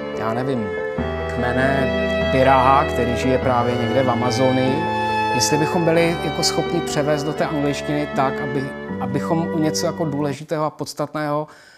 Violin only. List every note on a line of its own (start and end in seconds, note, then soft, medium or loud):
0.00 0.56 D5 medium
0.97 3.44 E5 loud
3.42 4.23 F#5 medium
4.24 4.68 G5 loud
4.67 5.96 A5 loud
5.97 6.89 G5 medium
6.87 7.38 F#5 medium
7.37 8.39 E5 medium
8.38 8.88 D5 medium
8.88 10.35 B4 medium